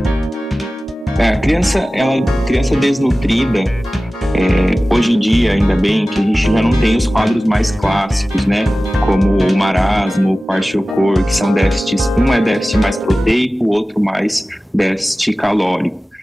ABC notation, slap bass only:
X:1
M:4/4
L:1/16
Q:"Swing 16ths" 1/4=108
K:Bbdor
V:1 name="Slap bass" clef=bass
E,,2 z D,, z3 D,, z C,, D,, E,, z4 | B,,, z2 B,, z2 B,,,2 B,,, z B,, z B,,, z E,, z | E,, z2 E, z2 E,,2 E,, z E, z2 E,, A,,,2- | A,,, z2 A,, z2 A,,2 A,,, z A,, z C,, z B,,, z |
C,, z2 C, z2 C,,2 z8 | B,,,2 z A,,, z8 z2 =B,,, z |]